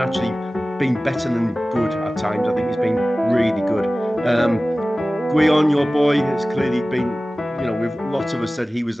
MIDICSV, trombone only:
0, 0, Header, 1, 2, 480
1, 0, Start_track
1, 0, Tempo, 402145
1, 1374, Time_signature, 4, 2, 24, 8
1, 10261, End_track
2, 0, Start_track
2, 0, Title_t, "Trombone"
2, 0, Program_c, 0, 57
2, 0, Note_on_c, 0, 60, 77
2, 366, Note_off_c, 0, 60, 0
2, 2817, Note_on_c, 0, 59, 91
2, 3262, Note_off_c, 0, 59, 0
2, 3304, Note_on_c, 0, 59, 86
2, 3747, Note_off_c, 0, 59, 0
2, 3793, Note_on_c, 0, 64, 102
2, 4275, Note_on_c, 0, 62, 90
2, 4293, Note_off_c, 0, 64, 0
2, 4516, Note_on_c, 0, 59, 86
2, 4534, Note_off_c, 0, 62, 0
2, 4739, Note_on_c, 0, 57, 80
2, 4757, Note_off_c, 0, 59, 0
2, 4998, Note_on_c, 0, 59, 80
2, 5016, Note_off_c, 0, 57, 0
2, 5226, Note_off_c, 0, 59, 0
2, 5232, Note_on_c, 0, 61, 87
2, 5402, Note_on_c, 0, 57, 60
2, 5420, Note_off_c, 0, 61, 0
2, 5480, Note_on_c, 0, 59, 81
2, 5498, Note_off_c, 0, 57, 0
2, 5727, Note_on_c, 0, 57, 78
2, 5745, Note_off_c, 0, 59, 0
2, 5948, Note_off_c, 0, 57, 0
2, 5955, Note_on_c, 0, 55, 77
2, 6197, Note_on_c, 0, 59, 88
2, 6215, Note_off_c, 0, 55, 0
2, 6666, Note_off_c, 0, 59, 0
2, 6909, Note_on_c, 0, 57, 78
2, 8293, Note_off_c, 0, 57, 0
2, 10261, End_track
0, 0, End_of_file